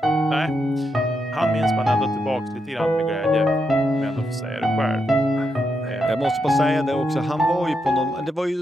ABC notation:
X:1
M:3/4
L:1/16
Q:1/4=65
K:Bmix
V:1 name="Grand piano"
f4 d2 e f g4 | B2 c d e4 f2 e2 | d2 e f g4 a2 g2 |]
V:2 name="Grand piano" clef=bass
D,2 C,2 B,,2 A,,2 G,,4 | E,2 D,2 C,2 B,,2 A,,2 C,2 | B,,4 C,2 D,2 E,2 F,2 |]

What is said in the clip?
nej, han minns man ändå tillbaka lite grann med glädje, om jag ändå får säga det själv. Eh, Jag måste bara säga det också, han var ju på någon, det var ju